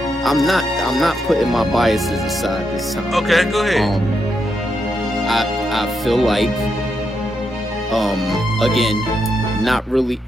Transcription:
0.00 1.36 C#4 soft
0.00 0.24 C#4 soft
0.00 4.42 F4 soft
0.00 4.42 C#5 soft
0.00 1.38 A#5 medium
0.23 0.43 G#3 soft
0.41 0.62 C#4 soft
0.62 0.82 F4 soft
0.81 1.02 G#4 soft
1.01 1.21 F4 soft
1.20 1.41 C#4 soft
1.40 2.07 F1 soft
1.40 2.08 F2 medium
1.40 1.59 G#3 soft
1.40 5.96 G#3 medium
1.40 2.58 G#5 medium
1.61 1.81 C#4 soft
1.80 2.00 F4 soft
2.00 2.20 G#4 soft
2.19 2.39 F4 soft
2.38 2.58 C#4 soft
2.57 2.78 G#3 soft
2.57 2.97 D#5 medium
2.77 2.97 C#4 soft
2.96 3.16 F4 soft
2.96 3.73 F5 soft
3.16 3.36 G#4 soft
3.35 3.54 F4 soft
3.54 3.73 C#4 soft
3.73 4.35 G#1 medium
3.73 4.35 G#2 medium
3.73 3.91 G#3 soft
3.92 4.11 C4 soft
4.10 4.29 D#4 soft
4.29 4.48 G#4 soft
4.45 4.66 D#4 soft
4.45 8.31 D#4 soft
4.45 8.30 C5 soft
4.45 5.95 F5 medium
4.65 4.84 C4 soft
4.83 5.03 G#3 soft
5.02 5.22 C4 soft
5.21 5.41 D#4 soft
5.42 5.61 G#4 soft
5.61 5.80 D#4 soft
5.83 6.01 C4 soft
6.00 6.62 C2 medium
6.00 6.63 C3 medium
6.00 8.27 G#3 medium
6.00 6.18 G#3 soft
6.00 7.13 D#5 medium
6.19 6.37 C4 soft
6.39 6.57 D#4 soft
6.59 6.76 G#4 soft
6.77 6.95 D#4 medium
6.97 7.14 C4 soft
7.14 7.32 G#3 soft
7.14 7.52 C5 medium
7.34 7.52 C4 medium
7.51 7.71 D#4 medium
7.51 8.30 D#5 medium
7.72 7.92 G#4 soft
7.92 8.12 D#4 soft
8.11 8.31 C4 soft
8.30 8.98 A1 medium
8.30 8.99 A2 medium
8.30 8.39 E3 medium
8.30 8.38 E4 medium
8.30 8.40 A4 soft
8.30 8.39 C5 medium
8.30 9.07 C6 medium
8.68 8.76 E3 soft
8.68 8.76 E4 soft
8.68 8.78 A4 soft
8.68 8.79 C5 soft
9.05 9.75 A1 medium
9.05 9.75 A2 medium
9.05 9.14 E3 soft
9.05 9.14 E4 soft
9.05 9.16 A4 medium
9.05 9.16 C5 medium
9.05 9.79 A5 medium
9.44 9.52 E3 soft
9.44 9.52 E4 soft
9.44 9.54 A4 soft
9.44 9.54 C5 medium

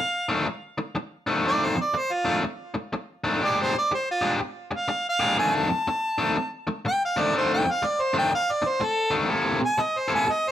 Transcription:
0.00 0.46 F5 loud
0.29 0.45 F2 medium
0.29 0.46 D#3 medium
0.29 0.46 A3 medium
0.29 0.46 D4 medium
0.47 muted overdriven electric guitar stroke soft
0.78 muted overdriven electric guitar stroke medium
0.95 muted overdriven electric guitar stroke soft
1.27 1.43 F2 medium
1.27 1.44 D#3 medium
1.27 1.44 A3 medium
1.27 1.45 D4 medium
1.44 1.76 F2 medium
1.44 1.76 D#3 medium
1.44 1.75 A3 medium
1.44 1.75 D4 medium
1.44 1.66 D5 loud
1.65 1.79 C5 medium
1.76 muted overdriven electric guitar stroke medium
1.82 2.00 D5 medium
1.94 muted overdriven electric guitar stroke soft
1.98 2.14 C5 medium
2.13 2.38 F4 loud
2.25 2.43 F2 medium
2.25 2.43 D#3 medium
2.25 2.43 A3 medium
2.25 2.43 D4 medium
2.44 muted overdriven electric guitar stroke soft
2.74 muted overdriven electric guitar stroke soft
2.93 muted overdriven electric guitar stroke soft
3.24 3.42 F2 medium
3.24 3.42 D#3 medium
3.24 3.42 A3 medium
3.24 3.42 D4 medium
3.42 3.73 A#2 medium
3.42 3.73 G#3 medium
3.42 3.73 D4 medium
3.42 3.73 G4 loud
3.42 3.59 D5 loud
3.62 3.76 C5 loud
3.74 muted overdriven electric guitar stroke medium
3.79 3.92 D5 loud
3.91 4.08 C5 medium
3.91 muted overdriven electric guitar stroke soft
4.11 4.35 F4 loud
4.21 4.39 A#2 medium
4.21 4.38 G#3 medium
4.21 4.39 D4 medium
4.21 4.39 G4 medium
4.40 muted overdriven electric guitar stroke soft
4.71 muted overdriven electric guitar stroke soft
4.76 5.06 F5 medium
4.88 muted overdriven electric guitar stroke soft
5.09 5.39 F5 loud
5.20 5.38 A#2 medium
5.20 5.38 G#3 medium
5.20 5.37 D4 medium
5.20 5.38 G4 medium
5.38 5.69 F2 medium
5.38 5.69 D#3 medium
5.38 5.68 A3 medium
5.38 5.68 D4 loud
5.38 5.55 G#5 loud
5.57 6.51 A5 medium
5.69 muted overdriven electric guitar stroke medium
5.88 muted overdriven electric guitar stroke soft
6.18 6.35 F2 medium
6.18 6.35 D#3 medium
6.18 6.36 A3 medium
6.18 6.36 D4 medium
6.36 muted overdriven electric guitar stroke soft
6.67 muted overdriven electric guitar stroke medium
6.85 7.02 G5 loud
6.85 muted overdriven electric guitar stroke soft
7.05 7.23 F5 medium
7.17 7.32 F2 medium
7.17 7.32 D#3 medium
7.17 7.33 A3 medium
7.17 7.33 D4 medium
7.21 7.35 D5 medium
7.33 7.65 F2 medium
7.33 7.64 D#3 medium
7.33 7.64 A3 loud
7.33 7.64 D4 medium
7.37 7.52 C5 medium
7.54 7.72 G5 medium
7.65 muted overdriven electric guitar stroke medium
7.71 7.87 F5 loud
7.82 8.04 D5 medium
7.82 muted overdriven electric guitar stroke soft
8.02 8.17 C5 medium
8.14 8.30 F2 medium
8.14 8.30 D#3 medium
8.14 8.30 A3 medium
8.14 8.31 D4 medium
8.18 8.33 G5 loud
8.31 8.53 F5 loud
8.31 muted overdriven electric guitar stroke soft
8.52 8.70 D5 loud
8.62 muted overdriven electric guitar stroke medium
8.68 8.86 C5 medium
8.80 muted overdriven electric guitar stroke soft
8.84 9.13 A4 loud
9.11 9.30 F2 medium
9.11 9.29 D#3 medium
9.11 9.29 A3 medium
9.11 9.29 D4 medium
9.29 9.61 C3 medium
9.29 9.60 A#3 medium
9.29 9.60 E4 medium
9.29 9.59 A4 medium
9.61 muted overdriven electric guitar stroke medium
9.66 9.83 G#5 loud
9.78 10.00 D#5 medium
9.78 muted overdriven electric guitar stroke soft
9.99 10.13 C5 medium
10.08 10.25 C3 medium
10.08 10.26 A#3 medium
10.08 10.26 E4 medium
10.08 10.27 A4 loud
10.15 10.33 G#5 loud
10.26 muted overdriven electric guitar stroke soft
10.31 10.50 D#5 loud

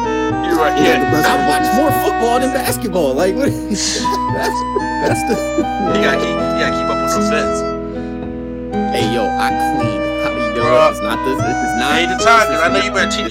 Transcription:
0.00 0.26 B2 medium
0.00 0.80 B3 medium
0.00 1.58 D#4 medium
0.06 0.31 A4 medium
0.30 1.04 B2 medium
0.30 0.60 G4 medium
0.58 2.92 F#4 loud
0.80 2.37 B3 medium
1.08 1.83 B2 medium
1.59 2.65 D#4 medium
1.88 2.63 B2 medium
2.38 2.68 B3 medium
2.67 3.42 B2 medium
2.67 3.98 B3 medium
3.18 4.77 D#4 medium
3.47 4.21 B2 medium
3.99 5.59 B3 medium
4.04 4.31 B5 medium
4.28 5.01 B2 medium
4.28 4.53 A5 medium
4.54 4.82 B5 medium
4.80 5.84 D#4 medium
4.80 5.06 A5 medium
5.08 5.81 B2 medium
5.08 5.37 G5 medium
5.35 5.60 D5 medium
5.59 5.89 B3 medium
5.59 5.90 G5 medium
5.88 6.60 E2 medium
5.88 9.00 E3 medium
5.88 7.15 G#3 medium
5.88 6.39 B3 medium
5.88 9.01 G#4 medium
5.88 6.17 E5 loud
6.16 6.42 D5 medium
6.39 7.95 B3 medium
6.39 7.94 E5 loud
6.65 7.38 E2 medium
7.16 8.72 G#3 medium
7.44 8.17 E2 medium
7.95 8.99 B3 medium
8.23 8.96 E2 medium
8.73 8.99 G#3 medium
8.73 9.82 G5 loud
9.00 9.74 B2 medium
9.00 10.30 B3 medium
9.50 11.09 D#4 medium
9.81 10.55 B2 medium
9.81 11.06 D5 loud
10.31 11.89 B3 medium
10.61 11.34 B2 medium
11.10 12.16 D#4 medium
11.10 11.38 B4 medium
11.38 12.12 B2 medium
11.38 12.14 F#5 loud
11.91 12.16 B3 medium
12.18 12.93 E2 medium
12.18 13.28 G#4 medium
12.18 12.89 E5 loud
12.68 13.28 B3 medium
12.91 12.98 D#5 medium
12.96 13.28 E2 medium
12.96 13.28 G#3 medium
12.96 13.28 E5 medium

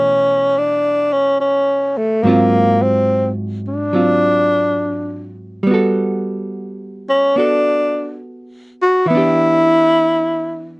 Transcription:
0.00 2.24 B2 medium
0.00 2.24 E3 medium
0.00 2.24 A3 medium
0.00 0.60 C#4 medium
0.58 1.15 D4 medium
1.13 1.40 C#4 medium
1.41 1.99 C#4 medium
1.98 2.25 A3 medium
2.23 5.65 G#2 medium
2.23 3.92 F#3 soft
2.23 2.84 A#3 medium
2.23 3.93 C4 medium
2.29 3.94 F4 medium
2.83 3.30 C4 medium
3.68 5.35 D4 medium
3.93 5.63 F#3 soft
3.93 5.65 C4 soft
3.93 5.66 F4 soft
5.63 9.05 G3 medium
5.63 7.35 B3 soft
5.71 7.37 F#4 soft
5.71 7.38 A4 medium
7.10 7.38 C#4 medium
7.36 9.07 B3 soft
7.36 8.22 D4 medium
7.36 9.08 F#4 soft
7.36 9.09 A4 soft
8.82 9.09 F#4 medium
9.06 10.76 E3 soft
9.06 10.77 E4 loud
9.10 10.79 B3 soft
9.15 10.79 D4 soft
9.15 10.79 G4 medium

